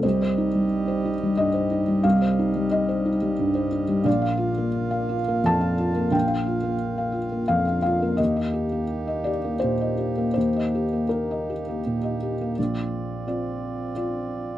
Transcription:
<<
  \new Staff \with { instrumentName = "Felt piano" } { \time 3/4 \key bes \major \tempo 4 = 88 << { c''2 ees''4 | f''4 ees''4. r8 | d''2 a''4 | g''2 f''8 f''8 |
ees''4. d''8 c''4 | c''4 bes'4 r4 | r2. | } \\ { c,16 c''16 ees'16 g8 c''16 ees'16 g16 g,16 c''16 ees'16 g16 | c,16 c''16 ees'16 g8 c''16 ees'16 g16 g,16 c''16 ees'16 g16 | bes,,16 f''16 f'16 bes8 f''16 f'16 bes16 f,16 f''16 f'16 bes16 | bes,,16 f''16 f'16 bes8 f''16 f'16 bes16 f,16 f''16 f'16 bes16 |
ees,16 ees''16 g'16 bes8 ees''16 g'16 bes16 bes,16 ees''16 g'16 bes16 | ees,16 ees''16 g'16 bes8 ees''16 g'16 bes16 bes,16 ees''16 g'16 bes16 | bes,,4 <c' f' d''>4 <c' f' d''>4 | } >> }
  \new Staff \with { instrumentName = "Harmonium" } { \time 3/4 \key bes \major <g g' ees''>2.~ | <g g' ees''>2. | <bes f' f''>2.~ | <bes f' f''>2. |
<bes ees' g'>2.~ | <bes ees' g'>2. | <c' f' d''>2. | }
>>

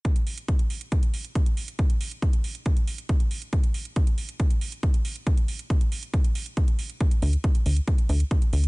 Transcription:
<<
  \new Staff \with { instrumentName = "Analog synth bass" } { \clef bass \time 4/4 \key c \mixolydian \tempo 4 = 138 r1 | r1 | r1 | r1 |
r8 d,8 r8 d,8 r8 d,8 r8 d,8 | }
  \new DrumStaff \with { instrumentName = "Drums" } \drummode { \time 4/4 <hh bd>16 hh16 hho16 hh16 <hh bd>16 hh16 hho16 hh16 <hh bd>16 hh16 hho16 hh16 <hh bd>16 hh16 hho16 hh16 | <hh bd>16 hh16 hho16 hh16 <hh bd>16 hh16 hho16 hh16 <hh bd>16 hh16 hho16 hh16 <hh bd>16 hh16 hho16 hh16 | <hh bd>16 hh16 hho16 hh16 <hh bd>16 hh16 hho16 hh16 <hh bd>16 hh16 hho16 hh16 <hh bd>16 hh16 hho16 hh16 | <hh bd>16 hh16 hho16 hh16 <hh bd>16 hh16 hho16 hh16 <hh bd>16 hh16 hho16 hh16 <hh bd>16 hh16 hho16 hh16 |
<hh bd>16 hh16 hho16 hh16 <hh bd>16 hh16 hho16 hh16 <hh bd>16 hh16 hho16 hh16 <hh bd>16 hh16 hho16 hh16 | }
>>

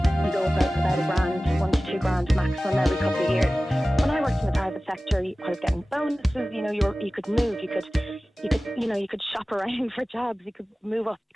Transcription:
<<
  \new Staff \with { instrumentName = "Reed electric piano" } { \time 4/4 \key bes \mixolydian \tempo 4 = 106 \tuplet 3/2 { g''8 ees''8 f''8 g''4 g''8~ } g''16 r4. r16 | r8 g''16 ees''16 bes'8 c''16 ees''16 f''8 g''16 f''16 ees''16 g''8. | r1 | r1 | }
  \new Staff \with { instrumentName = "Reed electric piano" } { \clef bass \time 4/4 \key bes \mixolydian <f g c'>4 r4 <f g c'>8 r4. | r4. <ees bes ees'>4. r4 | r1 | r1 | }
  \new Staff \with { instrumentName = "Clean electric guitar" } { \time 4/4 \key bes \mixolydian <ees' g' c''>8 r16 <ees' g' c''>16 r8 <ees' g' c''>16 <ees' g' c''>16 r8 <ees' g' c''>16 r8 <ees' g' c''>16 <ees' g' c''>16 r16 | <ees' bes' c''>8 r16 <ees' bes' c''>16 r16 <ees' bes' c''>16 <ees' bes' c''>16 r16 <ees' bes' c''>16 r8 <ees' bes' d''>16 r16 <ees' bes' c''>16 r8 | <ees' bes' d''>8 r16 <ees' bes' d''>16 r8 <ees' bes' d''>16 <ees' bes' d''>16 r8 <ees' bes' d''>16 r8 <ees' bes' d''>16 <ees' bes' d''>16 r16 | <ees' bes' d''>8 r16 <ees' bes' d''>16 r16 <ees' bes' d''>16 <ees' bes' d''>16 r16 <ees' bes' d''>16 r8 <ees' bes' ees''>16 r16 <ees' bes' d''>16 r8 | }
  \new Staff \with { instrumentName = "String section" } { \time 4/4 \key bes \mixolydian <f' f''>2.~ <f' f''>8 r8 | <ees' ees''>2.~ <ees' ees''>8 r8 | r1 | r1 | }
  \new Staff \with { instrumentName = "Fingered electric bass" } { \clef bass \time 4/4 \key bes \mixolydian ees,8 r16 ees,16 r16 ees,16 ees8 r8 ees,8 r8 b,,8 | c,8 r16 c16 r16 g,16 r16 bes,16 c16 r16 c16 c,16 g,,16 r16 bes,,16 b,,16 | r1 | r1 | }
  \new DrumStaff \with { instrumentName = "Drums" } \drummode { \time 4/4 <hh bd>8 hho16 hh16 <hh bd sn>8 hho16 hh16 <hh bd>8 hho16 hh16 <hh bd sn>8 hho16 hh16 | <hh bd>8 hho16 hh16 <hh bd sn>8 hho16 hh16 <hh bd>8 hho16 hh16 <hh bd sn>8 <hho sn>16 hh16 | <hh bd>8. hh16 <hh bd>8. hh16 <hh bd>8. hh16 <hh bd>8. hh16 | <hh bd>8. hh16 <hh bd sn>8. hh16 <hh bd>8. hh16 <hh bd sn>8 sn16 hh16 | }
>>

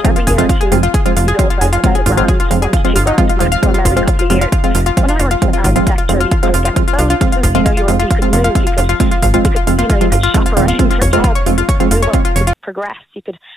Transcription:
<<
  \new Staff \with { instrumentName = "Synth arpeggio sound" } { \time 4/4 \key f \minor \tempo 4 = 134 f'16 f'16 aes'16 f'16 f'16 aes'16 f'16 f'16 aes'16 f'16 f'16 aes'16 f'16 f'16 aes'16 f'16 | f'16 aes'16 f'16 f'16 aes'16 f'16 f'16 aes'16 f'16 f'16 f'16 ees'16 f'16 f'16 f'16 f''16 | f'16 f'16 f'16 f'16 f'16 f'16 f'16 f'16 f'16 f'16 f'16 f'16 f'16 f'16 f'16 f'16 | f'16 f'16 f'16 f'16 f'16 f'16 f'16 f'16 f'16 f'16 f'16 f'16 f'16 f'16 f'16 f'16 |
f'16 f'16 f'16 f'16 f'16 f'16 f'16 f'16 f'16 f'16 f'16 f'16 f'16 f'16 f'16 f'16 | f'16 f'16 f'16 f'16 f'16 f'16 f'16 f'16 f'16 f'16 f'16 f'16 f'16 f'16 f'16 f'16 | f'16 f'16 des''16 f'16 f'16 des''16 f'16 f'16 des''16 f'16 f'16 des''16 f'16 f'16 des''16 f'16 | }
  \new Staff \with { instrumentName = "Synth stab" } { \clef bass \time 4/4 \key f \minor <f aes c'>16 r8 <f aes c'>16 r8 <f aes c'>16 r8 <f aes c'>16 r8 <f aes c'>16 r8. | <f aes c'>16 r8 <f aes c'>16 r8 <f aes c'>16 r8 <f aes c'>16 r8 <f aes c'>16 r16 <f aes c'>16 r16 | <f aes c'>16 r8 <f aes c'>16 r8 <f aes c'>16 r8 <f aes c'>16 r8 <f aes c'>16 r8. | <f aes c'>16 r8 <f aes c'>16 r8 <f aes c'>16 r8 <f aes c'>16 r8 <f aes c'>16 r8. |
<f aes c'>16 r8 <f aes c'>16 r8 <f aes c'>16 r8 <f aes c'>16 r8 <f aes c'>16 r8. | <f aes c'>16 r8 <f aes c'>16 r8 <f aes c'>16 r8 <f aes c'>16 r8 <f aes c'>16 r16 <f aes c'>16 r16 | <f aes c'>16 r8 <f aes c'>16 r8 <f aes c'>16 r8 <f aes c'>16 r8 <f aes c'>16 r8. | }
  \new Staff \with { instrumentName = "Analog synth bass" } { \clef bass \time 4/4 \key f \minor r8 f,,8 r8 f,,8 r8 f,,8 r8 f,,8 | r8 aes,,8 r8 f,,8 r8 g,,8 r8 ees,,8 | r8 f,,8 r8 f,,8 r8 f,,8 r8 f,,8 | r8 aes,,8 r8 f,,8 r8 f,,8 r8 c,8 |
r8 f,,8 r8 f,,8 r8 f,,8 r8 f,,8 | r8 aes,,8 r8 f,,8 r8 g,,8 r8 ees,,8 | r8 f,,8 r8 f,,8 r8 f,,8 r8 f,,8 | }
  \new DrumStaff \with { instrumentName = "Drums" } \drummode { \time 4/4 <hh bd>16 hh16 <hho bd>16 hh16 <hh bd>16 hh16 hho16 hh16 <hh bd>16 hh16 hho16 hh16 <hh bd>16 hh16 hho16 hh16 | <hh bd>16 hh16 <hho bd>16 hh16 <hh bd>16 hh16 hho16 hh16 <hh bd>16 hh16 hho16 hh16 <hh bd>16 hh16 hho16 hh16 | <hh bd>16 hh16 <hho bd>16 hh16 <hh bd>16 hh16 hho16 hh16 <hh bd>16 hh16 hho16 hh16 <hh bd>16 hh16 hho16 hh16 | <hh bd>16 hh16 <hho bd>16 hh16 <hh bd>16 hh16 hho16 hh16 <hh bd>16 hh16 hho16 hh16 <hh bd>16 hh16 hho16 hh16 |
<hh bd>16 hh16 <hho bd>16 hh16 <hh bd>16 hh16 hho16 hh16 <hh bd>16 hh16 hho16 hh16 <hh bd>16 hh16 hho16 hh16 | <hh bd>16 hh16 <hho bd>16 hh16 <hh bd>16 hh16 hho16 hh16 <hh bd>16 hh16 hho16 hh16 <hh bd>16 hh16 hho16 hh16 | <hh bd>16 hh16 <hho bd>16 hh16 <hh bd>16 hh16 hho16 hh16 <hh bd>16 hh16 hho16 hh16 <hh bd>16 hh16 hho16 hh16 | }
>>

